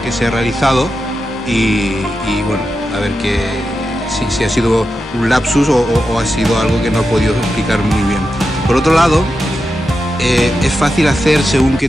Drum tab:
CC |--------|--------|--------|x-x-x-x-|
SD |--------|--------|--------|--o---o-|
BD |--------|--------|--------|o--o-o--|

CC |x-x-x-x-|x-x-x-x-|
SD |--o---o-|--o---o-|
BD |o--o-o--|o--o-o-o|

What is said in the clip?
que se ha realizado y, bueno, a ver que si, ha sido un lapsus o, ha sido algo que no he podido explicar muy bien. Por otro lado, eh, es fácil hacer según qué